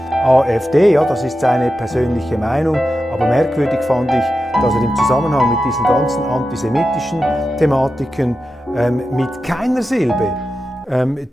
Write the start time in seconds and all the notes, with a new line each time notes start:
Already playing: E2 E5 F#5 G5 A5
0.12 E5 G5
0.60 E4 B4
1.01 D5 F#5
1.44 E5 G5
1.90 E2
2.74 C5 E5
3.21 D4 B4 D5 F#5
3.65 C5 E5
4.09 E5 G5
4.54 C#2 G#5 B5
4.98 A5 C#6
5.40 G#5 B5
5.85 C#4 B4 C#5 F#5
6.75 E5 G#5
7.22 D2 D5 F#5
8.66 C#4 F#4
9.13 F#5 A5
9.19 C#6 F#6
10.09 B1 D#5 G#5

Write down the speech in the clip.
AfD. Ja, das ist seine persönliche Meinung, aber merkwürdig fand ich, dass er im Zusammenhang mit diesen ganzen antisemitischen Thematiken ähm, mit keiner Silbe ähm,